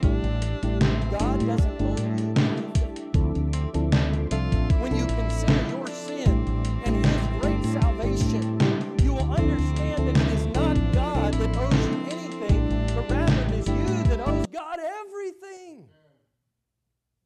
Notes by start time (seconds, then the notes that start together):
Already playing: E5 D6
0.02 A1 G3 A3 D4 E4 G4 A5, kick, closed hi-hat
0.23 A1, closed hi-hat
0.42 closed hi-hat
0.62 A1 G3 A3 D4 E4 G4, closed hi-hat
0.81 C4, snare, closed hi-hat
1.02 closed hi-hat
1.19 G1 G3 A3 C4 D4 E4 G4, closed hi-hat
1.40 A2, closed hi-hat
1.58 D4, kick, closed hi-hat
1.79 G1 G3 A3 D4 E4 G4, closed hi-hat
1.97 A2, closed hi-hat
2.18 closed hi-hat
2.36 G3 A3 D4 E4 G4, snare, closed hi-hat
2.58 closed hi-hat
2.75 kick, closed hi-hat
2.96 closed hi-hat
3.13 D2 F3 C4 D4 E4 A4 C6, kick, closed hi-hat
3.35 D2, closed hi-hat
3.53 C4, closed hi-hat
3.73 D2 F3 C4 D4 E4 A4, closed hi-hat
3.92 D4, snare, closed hi-hat
4.13 closed hi-hat
4.31 C2 F3 C4 D4 F4 A4 E5, closed hi-hat
4.52 A1, kick, closed hi-hat
4.70 E4, kick, closed hi-hat
4.90 C2 F3 C4 D4 E4 A4, closed hi-hat
5.09 A1, closed hi-hat
5.30 closed hi-hat
5.47 F3 C4 D4 E4 A4, snare, closed hi-hat
5.69 closed hi-hat
5.81 E4
5.87 D4, closed hi-hat
6.08 closed hi-hat
6.25 A1 G3 A3 C4 D4 E4 G4 A5, kick, closed hi-hat
6.47 A1, closed hi-hat
6.65 closed hi-hat
6.86 A1 G3 A3 D4 E4 G4, closed hi-hat
7.04 snare, closed hi-hat
7.25 closed hi-hat
7.42 G1 G3 A3 D4 E4 G4, closed hi-hat
7.64 A2, closed hi-hat
7.82 kick, closed hi-hat
8.02 G1 G3 A3 D4 E4 G4, closed hi-hat
8.21 A2, kick, closed hi-hat
8.42 closed hi-hat
8.59 G3 A3 D4 E4 G4, snare, closed hi-hat
8.81 closed hi-hat
8.99 A1, kick, closed hi-hat
9.20 D2, closed hi-hat
9.37 D2 F3 C4 D4 E4 A4 E5 C6, kick, closed hi-hat
9.59 D2, closed hi-hat
9.76 closed hi-hat
9.97 D2 F3 C4 D4 E4 A4, closed hi-hat
10.15 A3, snare, closed hi-hat
10.37 closed hi-hat
10.54 C2 F3 C4 D4 E4 A4, closed hi-hat
10.75 A1, kick, closed hi-hat
10.93 kick, closed hi-hat
11.14 C2 F3 C4 D4 E4 A4, closed hi-hat
11.33 A1 E4, closed hi-hat
11.54 closed hi-hat
11.71 F3 C4 D4 E4 A4, snare, closed hi-hat
11.93 closed hi-hat
12.11 C4, closed hi-hat
12.32 closed hi-hat
12.48 A1 G3 A3 D4 E4 G4 A5 D6, kick, closed hi-hat
12.70 A1, closed hi-hat
12.88 closed hi-hat
13.09 A1 G3 A3 D4 E4 G4, closed hi-hat
13.28 snare, closed hi-hat
13.49 closed hi-hat
13.66 G1 G3 A3 D4 E4 G4, closed hi-hat
13.87 A2, closed hi-hat
14.05 E4, kick, closed hi-hat
14.26 G1 G3 A3 D4 E4 G4, closed hi-hat